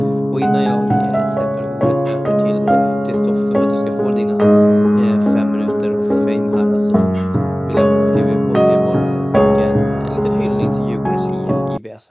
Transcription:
0.00 0.90 C#3 soft
0.00 0.41 G#3 soft
0.00 0.86 E4 soft
0.00 0.84 C#5 medium
0.42 1.79 G#3 soft
0.42 0.64 F#5 medium
0.66 0.88 G#5 soft
0.90 1.80 C#3 soft
0.90 1.12 F#5 soft
1.14 1.35 E5 medium
1.37 1.79 C#5 soft
1.81 4.38 C#3 soft
1.81 3.09 F4 soft
1.81 2.22 C#5 medium
2.25 3.12 G#3 soft
2.25 2.66 D#5 medium
2.68 3.54 C#4 soft
2.68 3.57 F5 medium
3.14 3.97 G#3 soft
3.55 5.23 C#4 soft
3.55 4.44 C#5 medium
3.99 4.83 G#3 soft
4.40 6.89 G#2 medium
4.40 5.65 G#4 soft
4.40 5.22 D#5 medium
4.85 5.67 G#3 soft
5.26 6.09 C#4 soft
5.68 6.51 G#3 soft
6.10 6.91 C#4 soft
6.53 6.93 G#3 soft
6.94 9.32 F#2 soft
7.34 8.13 C#3 soft
7.74 9.31 G#3 soft
7.74 8.59 C#5 medium
8.15 8.93 C#3 soft
8.54 10.14 F#3 soft
8.54 9.38 D#5 medium
8.94 9.73 C#3 soft
9.34 11.78 C#2 medium
9.34 10.59 G#4 medium
9.34 10.58 C#5 medium
9.75 10.60 C#3 soft
10.17 11.78 G#3 soft
10.62 11.48 C#3 soft
11.05 11.78 F#3 soft
11.05 11.46 G#5 soft
11.49 11.78 C#3 soft
11.49 11.78 C#5 soft

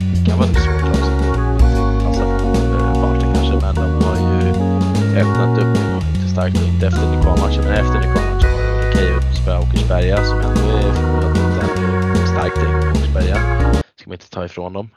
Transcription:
0.00 0.13 F#2 medium
0.00 ride soft
0.13 0.53 F2 loud
0.13 hi-hat pedal medium
0.27 snare medium
0.40 snare loud
0.53 0.93 D#2 medium
0.53 0.81 F#4 medium
0.53 0.82 A#4 medium
0.53 0.82 C#5 loud
0.53 kick medium
0.53 crash medium
0.79 1.35 C#4 medium
0.79 1.57 F#4 medium
0.79 ride soft
0.83 1.22 A#4 loud
0.93 1.33 C#2 medium
0.93 snare medium
0.93 hi-hat pedal medium
0.93 ride medium
1.06 snare soft
1.19 snare soft
1.19 ride soft
1.24 1.36 A#4 loud
1.34 1.73 A#1 medium
1.34 1.61 C#4 medium
1.34 ride medium
1.38 1.60 G#4 medium
1.59 2.37 A#3 medium
1.59 2.15 C#4 medium
1.59 kick medium
1.59 crash medium
1.64 2.00 F#4 medium
1.73 2.13 G#1 loud
1.73 hi-hat pedal medium
2.00 ride soft
2.13 2.53 F#1 medium
2.13 2.44 C#4 medium
2.13 2.46 F#4 medium
2.13 ride medium
2.19 2.44 A#4 loud
2.39 ride medium
2.44 3.58 A#3 medium
2.44 3.59 C#4 medium
2.44 3.60 F#4 loud
2.54 2.93 A#1 medium
2.54 snare medium
2.54 hi-hat pedal medium
2.54 ride medium
2.79 ride soft
2.93 3.33 B1 medium
2.93 ride medium
3.20 ride soft
3.34 3.73 C#2 loud
3.34 snare medium
3.34 hi-hat pedal medium
3.34 ride medium
3.60 ride medium
3.74 4.13 D#2 medium
3.74 4.02 A#3 medium
3.74 4.44 F#4 medium
3.74 ride medium
3.80 3.95 C#4 medium
3.93 4.02 D4 medium
4.00 4.78 A#3 medium
4.00 snare medium
4.00 ride medium
4.05 4.41 D#4 loud
4.14 4.53 F2 medium
4.14 hi-hat pedal medium
4.41 ride medium
4.46 4.58 F#4 medium
4.54 4.94 F#2 medium
4.54 ride medium
4.59 5.22 C#4 medium
4.59 4.99 G#4 medium
4.80 snare medium
4.80 ride soft
4.94 5.34 G#2 medium
4.94 snare medium
4.94 hi-hat pedal medium
4.94 ride medium
5.01 5.22 A#4 medium
5.07 snare soft
5.20 5.98 C#4 medium
5.20 5.98 F#4 medium
5.20 snare soft
5.20 ride soft
5.25 5.99 A#4 medium
5.34 5.74 A#2 medium
5.34 ride medium
5.61 ride soft
5.74 5.88 G#2 medium
5.74 snare medium
5.74 hi-hat pedal medium
5.74 ride medium
5.88 6.02 F#2 medium
6.01 6.14 D#2 medium
6.01 ride medium
6.15 6.54 F#2 medium
6.15 ride medium
6.41 ride soft
6.55 6.94 F2 medium
6.55 snare medium
6.55 hi-hat pedal medium
6.55 ride medium
6.81 ride medium
6.93 7.34 D#2 medium
6.93 6.96 F4 medium
6.93 7.20 F#4 medium
6.93 snare soft
6.93 ride medium
6.97 7.23 B3 medium
6.97 7.22 D#4 medium
7.22 7.99 B3 medium
7.22 7.99 D#4 medium
7.22 7.64 G#4 medium
7.22 kick medium
7.22 ride medium
7.35 7.74 C#2 medium
7.35 snare medium
7.35 hi-hat pedal medium
7.35 ride medium
7.62 7.77 B4 medium
7.62 ride soft
7.75 8.14 B1 medium
7.75 8.19 C#5 loud
7.75 ride medium
7.79 8.42 F#4 medium
8.02 ride soft
8.15 8.54 F#1 medium
8.15 8.30 D#5 loud
8.15 snare medium
8.15 hi-hat pedal medium
8.15 ride medium
8.41 9.18 F#4 medium
8.41 9.19 B4 medium
8.41 9.19 D#5 loud
8.41 kick medium
8.41 crash medium
8.55 8.94 G#1 medium
8.82 ride soft
8.94 9.34 C2 medium
8.94 snare medium
8.94 hi-hat pedal medium
8.94 ride medium
9.22 ride soft
9.35 9.74 B1 medium
9.35 ride medium
9.61 ride soft
9.75 10.14 A#1 loud
9.75 snare medium
9.75 hi-hat pedal medium
9.75 ride medium
10.02 ride soft
10.15 10.54 G#1 medium
10.15 10.42 D#4 medium
10.15 10.93 F#4 medium
10.15 10.41 B4 medium
10.15 ride medium
10.42 11.18 B3 medium
10.42 10.95 D#4 medium
10.42 10.80 G#4 medium
10.42 ride medium
10.55 10.95 B1 loud
10.55 snare medium
10.55 hi-hat pedal medium
10.55 ride medium
10.81 10.96 G#4 medium
10.81 ride medium
10.95 11.34 D#2 medium
10.95 11.72 D#4 medium
10.95 11.61 F#4 medium
10.95 11.33 A#4 medium
10.95 ride medium
11.21 ride soft
11.35 11.59 F2 loud
11.35 11.62 B4 loud
11.35 snare medium
11.35 hi-hat pedal soft
11.35 ride medium
11.49 snare soft
11.60 11.68 F2 soft
11.60 12.92 F#4 medium
11.60 12.92 A#4 medium
11.60 12.91 C#5 loud
11.60 snare medium
11.60 ride medium
11.75 12.14 F#2 medium
11.75 ride medium
12.02 ride soft
12.15 12.40 F2 loud
12.15 snare medium
12.15 hi-hat pedal medium
12.15 ride medium
12.41 12.48 F2 soft
12.41 ride medium
12.55 12.94 D#2 medium
12.55 ride medium
12.81 ride soft
12.94 13.34 C#2 medium
12.94 snare medium
12.94 hi-hat pedal medium
12.94 ride medium
13.20 snare medium
13.20 ride medium
13.34 13.73 A#1 medium
13.34 13.81 F4 medium
13.34 13.81 G#4 medium
13.34 13.62 C#5 loud
13.34 snare soft
13.34 ride medium
13.59 13.81 C#4 medium
13.59 13.81 D4 medium
13.59 13.81 A#4 loud
13.59 kick medium
13.59 ride medium
13.73 13.81 D2 medium
13.73 snare medium
13.73 hi-hat pedal medium
13.73 ride medium

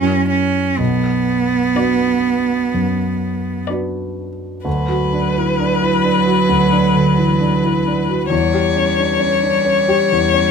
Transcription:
0.00 0.76 F#2 soft
0.00 0.29 C#4 medium
0.00 0.75 E4 soft
0.00 0.75 F#4 soft
0.00 0.76 A#4 soft
0.00 0.55 E5 soft
0.29 0.79 C#4 medium
0.78 1.72 B1 soft
0.78 3.68 B3 medium
1.75 2.69 D4 soft
1.75 2.70 F#4 soft
1.75 2.70 B4 soft
1.75 2.50 D5 soft
2.74 4.27 F#2 soft
3.67 4.62 D4 soft
3.67 4.63 F#4 soft
3.67 4.63 B4 soft
3.67 4.42 D5 soft
4.65 6.45 D2 soft
4.65 8.28 F#3 medium
4.65 8.28 B4 soft
4.88 5.27 F#4 soft
5.13 5.50 D4 soft
5.37 5.60 E4 soft
5.60 5.95 D4 soft
5.82 6.04 E4 soft
6.03 6.40 D4 soft
6.26 6.63 F#4 soft
6.49 8.28 D2 soft
6.71 7.09 D4 soft
6.95 7.32 D3 soft
7.18 7.41 E3 soft
7.40 7.77 D4 soft
7.64 7.87 E4 soft
7.86 8.23 D4 soft
8.08 8.31 F#4 soft
8.30 10.06 E2 soft
8.30 10.50 G3 medium
8.30 10.50 C#5 medium
8.54 8.90 G4 soft
8.76 9.11 C#4 soft
8.99 9.21 D4 soft
9.20 9.56 C#4 soft
9.42 9.65 D4 soft
9.65 10.01 C#4 soft
9.88 10.25 G4 soft
10.12 10.50 E2 soft
10.34 10.50 C#4 soft

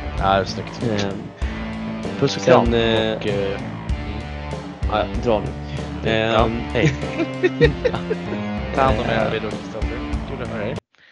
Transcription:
0.00 0.15 D2 loud
0.00 0.17 D3 loud
0.00 0.17 D4 medium
0.17 0.46 A1 medium
0.17 0.43 A2 medium
0.17 kick medium
0.17 ride medium
0.48 0.78 A1 medium
0.48 0.73 A2 medium
0.48 ride medium
0.66 snare soft
0.80 1.09 A1 medium
0.80 1.04 A2 medium
0.80 snare loud
0.80 ride medium
1.11 ride medium
1.42 2.00 A1 medium
1.42 2.03 A2 medium
1.42 2.03 A3 medium
1.42 kick loud
1.42 ride medium
1.73 ride medium
2.03 2.62 G2 medium
2.03 2.66 G3 medium
2.03 2.66 G4 medium
2.03 snare loud
2.03 ride medium
2.34 ride medium
2.65 2.95 A1 medium
2.65 2.96 A2 medium
2.65 2.96 A3 medium
2.65 kick loud
2.65 ride medium
2.96 3.27 A1 medium
2.96 3.22 A2 medium
2.96 ride medium
3.27 3.57 C2 medium
3.27 3.58 C3 medium
3.27 3.59 C4 loud
3.27 snare loud
3.27 ride loud
3.59 3.89 A1 medium
3.59 3.84 A2 medium
3.59 ride medium
3.89 4.48 D2 medium
3.89 4.50 D3 medium
3.89 4.52 D4 loud
3.89 kick loud
3.89 ride medium
4.20 ride medium
4.51 muted distorted electric guitar stroke medium
4.51 muted picked electric bass stroke soft
4.51 snare loud
4.51 ride medium
4.82 5.13 G2 loud
4.82 5.13 G3 medium
4.82 5.14 G4 medium
4.82 kick loud
4.82 ride medium
5.14 5.44 D2 medium
5.14 5.39 D3 medium
5.14 kick medium
5.14 ride medium
5.45 5.75 D2 medium
5.45 5.70 D3 medium
5.45 ride medium
5.76 6.07 D2 medium
5.76 6.01 D3 medium
5.76 snare loud
5.76 ride medium
6.08 ride medium
6.39 6.98 D2 loud
6.39 7.01 D3 medium
6.39 7.01 D4 loud
6.39 kick loud
6.39 ride medium
6.70 ride medium
7.01 7.60 C3 loud
7.01 7.63 C4 medium
7.01 7.63 C5 loud
7.01 snare loud
7.01 ride medium
7.33 ride medium
7.63 8.22 F2 medium
7.63 8.25 F3 medium
7.63 8.25 F4 loud
7.63 kick loud
7.63 ride medium
7.95 ride medium
8.12 snare soft
8.26 8.56 G#2 medium
8.26 8.56 G#3 medium
8.26 8.57 G#4 medium
8.26 high tom medium
8.57 8.87 C2 loud
8.57 8.88 C3 medium
8.57 8.88 C4 medium
8.57 mid tom medium
8.75 snare medium
8.88 9.47 A1 medium
8.88 9.50 A2 medium
8.88 9.50 A3 medium
8.88 kick loud
8.88 crash loud
9.20 ride medium
9.51 muted distorted electric guitar stroke medium
9.51 muted picked electric bass stroke soft
9.51 snare loud
9.51 ride loud
9.82 10.11 D2 loud
9.82 10.12 D3 medium
9.82 10.12 D4 loud
9.82 kick loud
9.82 ride medium
10.13 10.42 A1 medium
10.13 10.38 A2 medium
10.13 kick medium
10.13 ride loud
10.44 10.73 A1 medium
10.44 10.69 A2 medium
10.44 ride medium

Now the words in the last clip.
Ja, snyggt. ehm, Puss och kram. eh, och, eh, mm, ja, dra nu. det, ja, Ehm, hej. ja. Ta hand om er Eh, Arvid och Kristoffer. Kul att höra er.